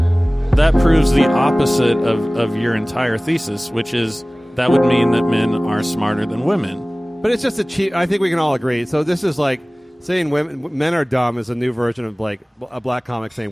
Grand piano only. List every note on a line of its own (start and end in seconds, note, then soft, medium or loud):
0.00 0.70 F3 medium
0.00 0.70 G#3 medium
0.00 0.71 C4 medium
0.00 0.71 G#4 medium
0.00 0.72 C5 medium
0.74 1.16 F3 soft
0.74 1.17 G#3 soft
0.74 1.18 C4 soft
0.74 1.19 G#4 soft
0.74 1.19 C5 medium
1.17 4.66 F3 medium
1.17 4.68 G#3 medium
1.17 4.68 C4 medium
1.17 4.69 G#4 medium
1.17 4.69 C5 medium
4.68 8.91 F3 medium
4.68 8.93 C4 medium
4.73 8.96 G#4 medium
4.73 8.98 C5 medium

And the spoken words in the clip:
that proves the opposite of, of your entire thesis, which is that would mean that men are smarter than women. But it's just a cheap. I think we can all agree. So this is like saying women men are dumb is a new version of like a black comic saying